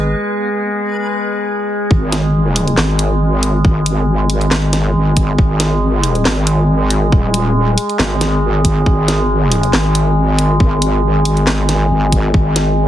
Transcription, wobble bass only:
Already playing: G#1
1.91 G#1
2.77 G#1
3.65 G#1
4.95 G#1
5.38 G#1
6.25 G#1
7.12 D#1
7.99 G#1
8.86 G#1
9.73 G#1
10.60 G#1
11.90 G#1
12.34 G#1

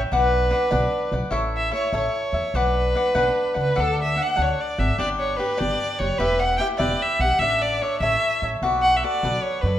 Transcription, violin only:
0.15 B4
1.57 E5
1.74 C#5
1.97 C#5
2.57 B4
3.63 B4
3.80 A4
4.02 E5
4.23 F#5
4.42 C#5
4.61 D5
4.80 E5
4.99 D5
5.20 C#5
5.37 B4
5.58 D5
5.99 C#5
6.19 B4
6.40 F#5
6.58 G5
6.78 D5
7.02 E5
7.21 F#5
7.39 E5
7.62 D5
7.82 C#5
8.01 E5
8.82 F#5
8.96 E5
9.04 D5
9.43 C#5
9.61 B4

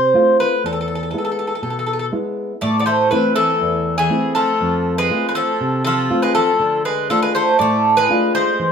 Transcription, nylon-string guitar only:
Already playing: C3
0.14 A3 C4 F4
0.64 E2
1.13 G#3 B3 E4
1.62 B2
2.12 G#3 B3 E4
2.62 A2
3.11 A3 C4 E4
3.61 E2
4.10 A3 C4 E4
4.61 F2
5.10 A3 C4 F4
5.60 C3
6.10 A3 C4 F4
6.59 D3
7.09 A3 D4 F4
7.60 A2
8.10 A3 D4 F4
8.59 E3

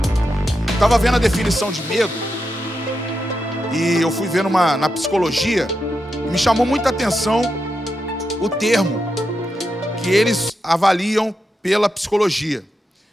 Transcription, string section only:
Already playing: E3 A3 D4
1.56 A2 A3 C4 E4 E5
5.04 D2 D3 F4 A4
8.52 A#2 F3 C4 D4 A#4

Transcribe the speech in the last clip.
Eu estava vendo a definição de medo, e eu fui ver numa, na psicologia, e me chamou muita atenção o termo que eles avaliam pela psicologia.